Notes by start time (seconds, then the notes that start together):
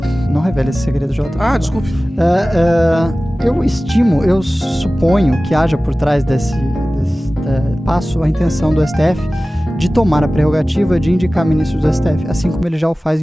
0.02 A#1 A#2 D#3 G#3 C4 F5
0.25 F2
0.38 muted fingered electric bass stroke
0.51 G#1
0.63 A#2 D#3 G#3 A#3
0.74 A#1 C#5
1.10 G#1
1.23 A#2 D#3 G#3 D#4 D#5, muted fingered electric bass stroke
1.34 A#1
1.46 A#1
1.70 F1 A#2 D#3 G#3 C4
1.94 C2
2.06 muted fingered electric bass stroke
2.17 D#2
2.31 A#2 D#3 G#3 A#3
2.42 F1 F5
2.67 G#5
2.78 D#2
2.90 A#2 D#3 G#3 A#3, muted fingered electric bass stroke
3.02 F1
3.14 F1
3.39 F1 A#2 D#3 G#3 C4 F5
3.63 C2
3.75 muted fingered electric bass stroke
3.88 D#2 G5
4.01 A#2 D#3 G#3 C4
4.11 F1
4.46 D#2
4.60 A#2 D#3 G#3 C4 F5, muted fingered electric bass stroke
4.72 F1
4.83 F1 D#5
5.08 A#1 A#2 D#3 G#3 C4 F5
5.31 F2 G#5
5.44 muted fingered electric bass stroke
5.55 G#1
5.68 A#2 D#3 G#3 A#3
5.78 A#1
6.06 F5
6.16 G#1
6.27 A#2 D#3 G#3 A#3, muted fingered electric bass stroke
6.40 A#1
6.52 A#1 G#5
6.75 A#1 A#2 D#3 G#3 C#4
7.00 F2
7.13 muted fingered electric bass stroke
7.24 G#1
7.36 A#2 D#3 G#3 C4
7.49 A#1
7.85 G#1
7.96 A#2 D#3 G#3 A#3, muted fingered electric bass stroke
8.09 A#1
8.22 A#1
8.35 C#5
8.44 F1 A#2 D#3 G#3 C4 C5
8.60 C#5
8.69 C2 D#5
8.82 F5, muted fingered electric bass stroke
8.94 D#2 G5
9.06 A#2 D#3 G#3 D#4 C5
9.17 F1 D#5
9.32 G5
9.44 G#5
9.54 D#2
9.66 A#2 D#3 G#3 A#3, muted fingered electric bass stroke
9.78 F1
9.89 F1
10.13 F1 A#2 D#3 G#3 C4
10.38 C2
10.51 muted fingered electric bass stroke
10.63 D#2
10.74 A#2 D#3 G#3 C4
10.86 F1
11.22 D#2
11.34 A#2 D#3 G#3 C4 D#5, muted fingered electric bass stroke
11.47 F1
11.60 F1 G5
11.82 A#1 A#2 D#3 G#3 C4
12.07 F2
12.19 muted fingered electric bass stroke
12.30 G#1
12.43 A#2 D#3 G#3 C#4
12.55 A#1